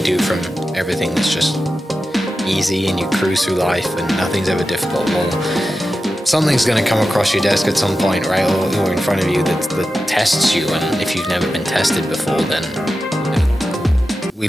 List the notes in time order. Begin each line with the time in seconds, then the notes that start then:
Already playing: D#3 A#3 C4 D4 D#4 G4 A#4 C5 D5 A#5
0.08 closed hi-hat
0.19 snare, closed hi-hat
0.32 D4 D#4 A#4 C5, closed hi-hat
0.43 closed hi-hat
0.56 D#3 A#3 C4 D4 G4, closed hi-hat
0.68 closed hi-hat
0.81 closed hi-hat
0.92 D#3 A#3 C4 G4 D5, muted clean electric guitar stroke, closed hi-hat
1.05 D4 D#4 A#4 C5, closed hi-hat
1.17 snare, closed hi-hat
1.30 closed hi-hat
1.41 D#3 A#3 C4 D4 G4, closed hi-hat
1.54 D#3 A#3 C4 D4 G4, muted clean electric guitar stroke, closed hi-hat
1.65 D#3 G3 A#3 C4 G4, closed hi-hat, riser
1.79 closed hi-hat
1.90 D#3 G3 A#3 C4 D#4 G4 C5, closed hi-hat
2.03 closed hi-hat
2.14 snare, closed hi-hat
2.27 D#4 G4 C5, closed hi-hat
2.39 snare, closed hi-hat
2.52 D#3 G3 A#3 C4 G4, closed hi-hat
2.63 closed hi-hat
2.77 closed hi-hat
2.87 D#3 G3 A#3 C4 G4, muted clean electric guitar stroke, closed hi-hat
3.01 D#3 G3 A#3 C4 D#4 G4 C5, closed hi-hat
3.12 snare, closed hi-hat
3.25 closed hi-hat
3.37 D#5, closed hi-hat
3.50 muted clean electric guitar stroke, closed hi-hat
3.60 D#3 G#3 A#3 C4 G4, closed hi-hat
3.74 closed hi-hat
3.84 D#3 G#3 A#3 C4 G4 G#4 A#4 C5 G5, closed hi-hat
3.98 A#4, closed hi-hat
4.09 snare, closed hi-hat
4.23 G4 G#4 A#4 C5, closed hi-hat
4.34 closed hi-hat
4.46 D#3 G#3 A#3 C4 G4, closed hi-hat
4.58 closed hi-hat
4.71 closed hi-hat
4.82 D#3 G#3 A#3 C4 G5, muted clean electric guitar stroke, closed hi-hat
4.95 G4 G#4 A#4 C5, closed hi-hat
5.07 snare, closed hi-hat
5.20 C5, closed hi-hat
5.31 D#3 G#3 A#3 C4 G4 C5, closed hi-hat
5.44 D#3 G#3 A#3 C4 G4, muted clean electric guitar stroke, closed hi-hat
5.55 F3 G3 A#3 D4 F4 G4 A#4 C5 C6, muted slap bass stroke, snare, closed hi-hat
5.69 G1
5.80 F3 G3 A#3 D4 G4, open hi-hat
5.93 F4 G4 A#4, muted slap bass stroke, closed hi-hat
6.04 G2, snare, closed hi-hat
6.18 closed hi-hat
6.29 open hi-hat
6.41 F3 G3 A#3 D4 G4, closed hi-hat
6.53 F2 F4 G4 A#4, snare, closed hi-hat
6.66 closed hi-hat
6.77 G1 F3 G3 A#3 D4 G4, muted clean electric guitar stroke, open hi-hat
6.90 F3 G3 A#3 D4 G4, closed hi-hat
7.02 F4 G4 C5, snare, closed hi-hat
7.15 G1, closed hi-hat
7.26 D5, open hi-hat
7.39 C2, muted clean electric guitar stroke, closed hi-hat
7.50 D#3 A#3 C4 D4 D#4 G4 A#4, snare, closed hi-hat
7.64 C2
7.74 D#3 A#3 C4 G4 D5, open hi-hat
7.88 D4 D#4 A#4, muted slap bass stroke, closed hi-hat
7.99 C3 C5, snare, closed hi-hat
8.13 C5, closed hi-hat
8.24 open hi-hat
8.37 D#3 A#3 C4 D4 G4, closed hi-hat
8.48 G2 D4 D#4 A#4, snare, closed hi-hat
8.61 C2, closed hi-hat
8.72 C2 D#3 A#3 C4 G4 D5, muted clean electric guitar stroke, open hi-hat
8.86 muted slap bass stroke, closed hi-hat
8.97 C3 D4 D#4 A#4, snare, closed hi-hat
9.10 C2, closed hi-hat
9.21 D#3 A#3 C4 D4 G4, open hi-hat
9.34 D#2 D#3 A#3 C4 D4 G4, muted clean electric guitar stroke, closed hi-hat
9.45 D#3 G3 A#3 C4 D#4 G4 C5, snare, closed hi-hat
9.59 D#2
9.70 D#3 G3 A#3 C4 G4, open hi-hat
9.83 D#4 G4 C5, muted slap bass stroke, closed hi-hat
9.95 A#1, snare, closed hi-hat
10.08 closed hi-hat
10.19 open hi-hat
10.32 D#3 G3 A#3 C4 G4, closed hi-hat
10.43 C2 D#4 G4 C5, snare, closed hi-hat
10.57 closed hi-hat
10.68 D#2 D#3 G3 A#3 C4 G4, muted clean electric guitar stroke, open hi-hat
10.81 D#3 G3 A#3 C4 G4, closed hi-hat
10.92 D#4 G4 D#5, snare, closed hi-hat
11.05 D#2, closed hi-hat
11.17 D#5, open hi-hat
11.30 G#1, muted clean electric guitar stroke, closed hi-hat
11.41 D#3 G#3 A#3 C4 G4 A#4, snare, closed hi-hat
11.54 G#1, closed hi-hat
11.65 D#3 G#3 A#3 C4 G4, open hi-hat
11.78 C4 G4 A#4, muted slap bass stroke, closed hi-hat
11.90 G#2, snare, closed hi-hat
12.03 closed hi-hat
12.14 open hi-hat
12.27 D#3 G#3 A#3 C4 G4, closed hi-hat
12.38 D#2 C4 G4 A#4, snare, closed hi-hat
12.52 G#1, closed hi-hat
12.63 G#1, muted clean electric guitar stroke, open hi-hat
12.76 D#3 G#3 A#3 C4 G4, closed hi-hat
12.87 C4 G4 A#4, snare, closed hi-hat
13.01 C5, closed hi-hat
13.11 G#1 D#3 G#3 A#3 C4 G4 C5, open hi-hat
13.24 D#2 D#3 G#3 A#3 C4 G4, muted clean electric guitar stroke, closed hi-hat
13.36 F4 G4 A#4 C5 C6, kick, snare, closed hi-hat, shaker
13.49 G1
13.60 F3 G3 A#3 D4 G4, snare, open hi-hat, shaker
13.74 F4 G4 C5, muted slap bass stroke, closed hi-hat, shaker
13.85 G2, kick, snare, closed hi-hat, shaker
13.98 closed hi-hat
14.09 snare, open hi-hat, shaker
14.22 F3 G3 A#3 D4 G4, closed hi-hat, shaker